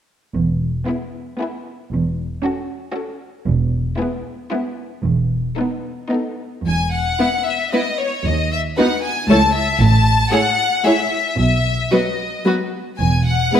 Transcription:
0.34 0.77 E1 soft
0.34 0.76 E2 soft
0.88 1.26 B3 soft
0.88 1.26 E4 soft
0.88 1.26 G#4 soft
1.40 1.78 B3 soft
1.40 1.78 E4 soft
1.40 1.79 G#4 soft
1.91 2.32 E1 soft
1.91 2.32 E2 soft
2.43 2.81 C#4 soft
2.43 2.81 F#4 soft
2.43 2.81 A4 soft
2.93 3.32 C#4 soft
2.93 3.32 F#4 soft
2.93 3.33 A4 soft
3.46 3.87 E1 medium
3.46 3.87 E2 soft
3.98 4.37 B3 soft
3.98 4.37 E4 soft
3.98 4.38 G#4 soft
4.51 4.90 B3 soft
4.51 4.90 E4 soft
4.51 4.91 G#4 soft
5.04 5.47 E1 soft
5.04 5.46 E2 soft
5.58 5.98 B3 soft
5.58 5.98 D#4 soft
5.58 5.98 A4 soft
6.11 6.53 B3 soft
6.11 6.53 D#4 soft
6.11 6.53 A4 soft
6.67 7.09 E1 soft
6.67 7.09 E2 soft
6.67 6.92 G#5 soft
6.93 7.45 F#5 medium
7.19 7.28 B3 soft
7.19 7.28 E4 soft
7.19 7.28 B4 soft
7.46 7.72 E5 soft
7.72 7.81 B3 soft
7.72 7.81 E4 soft
7.72 7.81 B4 soft
7.72 7.99 D#5 soft
7.99 8.26 C#5 soft
8.25 8.67 D#2 soft
8.25 8.67 D#2 medium
8.25 8.53 D#5 medium
8.52 8.60 E5 medium
8.78 8.86 B3 soft
8.78 8.86 D#4 soft
8.78 8.87 F#4 soft
8.78 8.86 B4 soft
8.78 9.03 F#5 medium
9.03 9.29 G#5 medium
9.29 9.70 C#2 medium
9.29 9.37 A3 soft
9.29 9.37 E4 soft
9.29 9.38 A4 soft
9.29 9.38 C#5 soft
9.29 9.54 A5 medium
9.54 9.79 E5 medium
9.80 10.21 A1 medium
9.80 10.20 A2 medium
9.80 10.31 A5 medium
10.31 10.39 A3 soft
10.31 10.39 E4 soft
10.31 10.40 G#4 soft
10.31 10.40 C#5 soft
10.31 10.84 F#5 medium
10.84 10.92 A3 soft
10.84 10.92 E4 soft
10.84 10.93 G#4 soft
10.84 10.93 C#5 soft
10.84 11.38 E5 medium
11.38 11.80 B1 soft
11.38 11.81 B2 soft
11.38 11.91 E5 medium
11.91 11.99 F#3 soft
11.91 11.99 B3 soft
11.91 12.00 F#4 soft
11.91 12.00 B4 soft
11.91 12.46 D#5 soft
12.45 12.53 F#3 soft
12.45 12.53 B3 soft
12.45 12.54 F#4 soft
12.45 12.54 B4 soft
12.99 13.42 E1 soft
12.99 13.42 E2 soft
12.99 13.24 G#5 medium
13.26 13.59 F#5 medium
13.53 13.59 G#3 soft
13.53 13.59 B3 soft
13.53 13.59 E4 soft
13.53 13.59 B4 soft

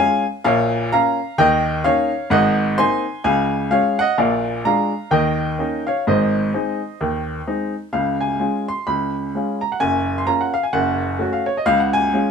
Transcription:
0.00 0.23 G#3 soft
0.00 0.23 C#4 medium
0.00 0.23 F4 medium
0.00 0.23 F5 medium
0.00 0.25 G#5 loud
0.44 0.84 A#1 medium
0.44 0.84 A#2 loud
0.44 0.89 C#5 medium
0.44 0.91 F5 loud
0.92 1.18 A#3 soft
0.92 1.18 C#4 medium
0.92 1.18 F4 medium
0.92 1.36 F5 medium
0.92 1.38 A#5 loud
1.38 1.78 D#2 medium
1.38 1.78 D#3 medium
1.38 1.82 D#5 medium
1.38 1.85 G5 loud
1.84 2.10 A#3 medium
1.84 2.10 C#4 medium
1.84 2.11 D#4 medium
1.84 2.28 C#5 medium
1.84 2.31 F5 loud
2.30 2.71 G#1 medium
2.30 2.70 G#2 medium
2.30 2.75 D#5 medium
2.30 2.78 F#5 loud
2.78 3.04 A#3 medium
2.78 3.04 C4 medium
2.78 3.04 D#4 medium
2.78 3.22 G#5 medium
2.78 3.25 C6 loud
3.24 3.64 C#2 medium
3.24 3.64 C#3 medium
3.24 3.69 F5 medium
3.24 3.71 G#5 medium
3.71 3.97 G#3 medium
3.71 3.97 C#4 medium
3.71 3.97 F4 medium
3.71 3.97 C#5 medium
3.71 3.99 F5 loud
3.99 4.18 D#5 medium
3.99 4.18 F#5 medium
4.18 4.58 A#1 medium
4.18 4.58 A#2 medium
4.18 4.62 D5 medium
4.18 4.65 F5 medium
4.65 4.91 G#3 medium
4.65 4.91 D4 medium
4.65 4.92 F4 medium
4.65 5.09 F5 medium
4.65 5.12 A#5 medium
5.11 5.51 D#2 medium
5.11 5.51 D#3 medium
5.11 5.82 D#5 medium
5.11 5.86 G5 medium
5.59 5.84 A#3 soft
5.59 5.84 C#4 soft
5.59 5.85 D#4 medium
5.87 6.05 C#5 medium
5.87 6.05 F5 medium
6.07 6.46 G#1 medium
6.07 6.46 G#2 medium
6.07 7.70 C5 medium
6.07 7.74 D#5 medium
6.54 6.79 G#3 soft
6.54 6.79 C4 soft
6.54 6.79 D#4 soft
7.01 7.39 D#2 medium
7.01 7.40 D#3 medium
7.47 7.72 G#3 soft
7.47 7.73 C4 soft
7.47 7.73 D#4 medium
7.93 8.33 C#2 medium
7.93 8.32 C#3 medium
7.93 8.20 F5 medium
8.21 8.67 G#5 medium
8.39 8.65 G#3 soft
8.39 8.66 C#4 soft
8.39 8.66 F4 soft
8.68 8.87 C6 medium
8.87 9.26 C#2 medium
8.87 9.26 C#3 medium
8.87 9.61 B5 medium
9.35 9.60 G#3 soft
9.35 9.60 C#4 soft
9.35 9.61 F4 soft
9.61 9.70 A#5 medium
9.72 9.80 F#5 medium
9.80 10.20 F#1 medium
9.80 10.20 F#2 medium
9.80 10.17 G#5 medium
10.18 10.27 C6 medium
10.27 10.53 A#3 soft
10.27 10.53 C#4 soft
10.27 10.53 F4 medium
10.27 10.40 A#5 medium
10.41 10.54 F#5 medium
10.54 10.63 F5 medium
10.63 10.73 G#5 medium
10.73 11.13 F#1 medium
10.73 11.13 F#2 medium
10.73 11.34 F#5 medium
11.19 11.45 A3 soft
11.19 11.46 C#4 soft
11.19 11.46 F#4 medium
11.33 11.47 F5 medium
11.46 11.57 C#5 medium
11.57 11.67 D#5 medium
11.66 12.06 C#2 medium
11.66 12.06 C#3 medium
11.66 11.80 F5 loud
11.80 11.94 F#5 medium
11.93 12.31 G#5 loud
12.13 12.31 G#3 medium
12.13 12.31 C#4 medium
12.13 12.31 F4 medium

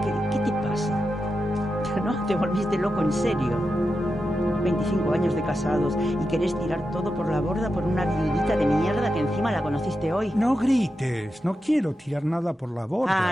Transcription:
0.00 2.15 G#1 medium
0.00 7.25 D#3 medium
0.00 7.26 G#3 medium
0.00 7.27 G#3 medium
0.00 7.26 G#4 medium
0.00 7.27 C5 medium
0.00 3.41 G5 medium
2.20 7.22 F1 medium
2.41 7.27 F4 medium
7.26 10.56 G#1 medium
7.26 10.56 D#3 medium
7.26 10.65 G#3 medium
7.26 10.65 G#4 medium
7.38 10.55 G#3 medium
7.52 10.56 G5 medium
7.64 10.56 C5 medium

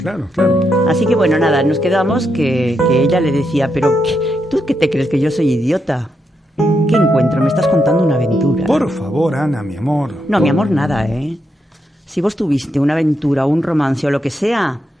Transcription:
0.38 1.37 G#2 medium
0.38 1.37 F#3 medium
0.38 1.37 B3 medium
0.38 0.70 C#5 medium
0.72 1.07 B4 medium
1.06 1.38 A4 medium
1.41 2.06 G#4 medium
2.08 2.58 G2 medium
2.08 2.58 F3 medium
2.08 2.58 A#3 medium
2.79 3.28 F#2 medium
2.79 3.28 E3 medium
2.79 3.28 A3 medium
2.79 3.86 B4 medium
3.83 5.51 A4 medium
6.58 8.27 D#3 medium
6.58 8.26 E3 medium
6.58 8.27 G#3 soft
6.58 6.73 G#4 medium
6.94 7.36 E5 loud
7.41 7.51 D#5 medium
7.63 7.84 C#5 medium
7.87 8.51 B4 medium
8.31 8.79 F#3 soft
8.31 8.80 A3 soft
8.31 8.80 E4 medium
10.38 11.03 A2 medium
10.38 11.03 G3 medium
10.38 11.04 C4 medium

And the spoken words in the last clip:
Claro, claro, Así que bueno, nada, nos quedamos que, que ella le decía, pero ¿tú qué te crees que yo soy idiota? ¿Qué encuentro? Me estás contando una aventura. Por favor, Ana, mi amor. No, mi amor, nada, ¿eh? Si vos tuviste una aventura, un romance o lo que sea,